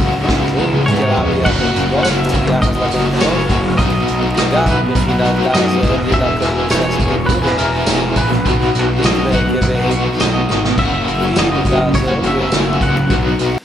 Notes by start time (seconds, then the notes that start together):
Already playing: C#3 F#3 G#3 F#4
0.00 C#2, kick, tambourine
0.27 C#2 B3, kick, snare
0.57 C#2 G#3, high tom, tambourine
0.73 high tom
0.85 G#2 B3 C#5, mid tom, tambourine
1.14 G#3, floor tom
1.19 F2
1.32 floor tom
1.44 F#1 F#2 C#3 F#3 A#3 C#4 F#4 F#5, kick, crash, tambourine
1.76 F#1, closed hi-hat, tambourine
1.87 F#3 A#3 C#4 F#4
2.01 F#2 C#3 F#3 A#3 C#4 F#4 E5, closed hi-hat, tambourine
2.05 F#1, snare
2.31 F#1 F#3 A#3 C#4 F#4, kick, closed hi-hat, tambourine
2.45 muted overdriven electric guitar stroke
2.62 F#1 D#5, kick, closed hi-hat, tambourine
2.75 F#3 A#3 C#4 F#4
2.90 F#1 F#3 A#3 C#4 F#4, closed hi-hat, tambourine
3.05 F#3 A#3 C#4 F#4
3.18 F#2 C#3 F#3 A#3 C#4 F#4 C#5, snare, closed hi-hat, tambourine
3.23 F#1
3.48 F#1 F#3 A#3 C#4 F#4, kick, closed hi-hat, tambourine
3.63 muted overdriven electric guitar stroke
3.77 B1 B2 F#3 B3 D#4 F#4 D#5, kick, closed hi-hat, tambourine
4.08 B1, closed hi-hat, tambourine
4.21 B3 D#4 F#4
4.36 B2 F#3 B3 D#4 F#4 D#5, snare, closed hi-hat, tambourine
4.40 B1
4.66 F#3 B3 D#4 F#4 B4, kick, closed hi-hat, tambourine
4.81 muted overdriven electric guitar stroke
4.95 B1, kick, closed hi-hat, tambourine
5.09 B3 D#4 F#4
5.22 F#3 B3 D#4 F#4, closed hi-hat
5.36 D#4 F#4
5.41 B3
5.51 F#2 B2 F#3 B3 D#4 F#4 D#5, closed hi-hat, tambourine
5.55 snare
5.80 E1 E2 B2 E3 B3 E4 G#4, kick, closed hi-hat
5.97 muted overdriven electric guitar stroke
6.08 E2 B2 E3 B3 E4, kick, closed hi-hat
6.13 E1 G#4 E5, tambourine
6.42 E1, closed hi-hat, tambourine
6.54 E3 B3 E4 G#4
6.68 E1 E2 B2 E3 B3 E4 G#4 C#5, snare, closed hi-hat, tambourine
6.98 E1 E3 B3 E4 G#4, kick, closed hi-hat, tambourine
7.14 muted overdriven electric guitar stroke
7.26 E1 B4, kick, closed hi-hat, tambourine
7.42 E3 B3 E4 G#4
7.56 E1 E3 B3 E4 G#4 A#4, closed hi-hat, tambourine
7.70 E3 B3 E4 G#4
7.86 E1 E2 B2 E3 B3 E4 G#4, snare, closed hi-hat, tambourine
8.15 A#1 E3 B3 E4 G#4 B4, kick, closed hi-hat, tambourine
8.30 muted overdriven electric guitar stroke, snare
8.45 B1 B2 F#3 B3 D#4 F#4, kick, closed hi-hat, tambourine
8.74 B1, closed hi-hat, tambourine
8.88 B3 D#4 F#4
9.02 B1 B2 F#3 B3 D#4 F#4 D#5, snare, closed hi-hat, tambourine
9.30 F#3 B3 D#4 F#4 F#5, kick, closed hi-hat, tambourine
9.47 muted overdriven electric guitar stroke
9.61 B1, kick, closed hi-hat, tambourine
9.75 B3 D#4 F#4
9.88 F#3 B3 D#4 F#4, closed hi-hat, tambourine
10.05 B3 D#4 F#4
10.19 B1 B2 F#3 B3 D#4 F#4 D#5, snare, closed hi-hat, tambourine
10.48 G#1 F#3 B3 D#4, snare, tambourine
10.52 F#4
10.64 muted overdriven electric guitar stroke, snare
10.78 F#1 F#2 C#3 F#3 A#3 C#4 E5, kick, tambourine, crash
10.82 F#4
11.07 F#1, closed hi-hat, tambourine
11.22 F#3 A#3 C#4 F#4
11.36 F#1 F#2 C#3 F#3 A#3 D#5, snare, closed hi-hat, tambourine
11.40 C#4 F#4
11.65 F#1 F#3 A#3 C#4 F#4, kick, closed hi-hat, tambourine
11.79 muted overdriven electric guitar stroke
11.94 F#1 C#5, kick, closed hi-hat, tambourine
12.07 A#3 C#4 F#4
12.11 F#3
12.23 F#1 F#3 A#3 C#4 F#4, closed hi-hat, tambourine
12.27 E5
12.38 F#3 A#3 C#4 F#4
12.51 F#1 F#2 C#3 F#3 A#3, snare, closed hi-hat, tambourine
12.54 C#4 F#4, tambourine
12.81 C#2 F#3 A#3 C#4 F#4 F#5, kick, closed hi-hat, tambourine
12.97 muted overdriven electric guitar stroke
13.10 B1 B2 F#3 B3 D#4, kick, closed hi-hat, tambourine
13.15 F#4
13.39 B1, closed hi-hat, tambourine
13.54 F#4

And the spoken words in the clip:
מדברים כלפי הקודש ברוך הוא ביחס לקודש ברוך הוא, גם בחינס דס או אליין הכולל חסד וגבורה, נדמה כבהימוס. אפילו דאס עליין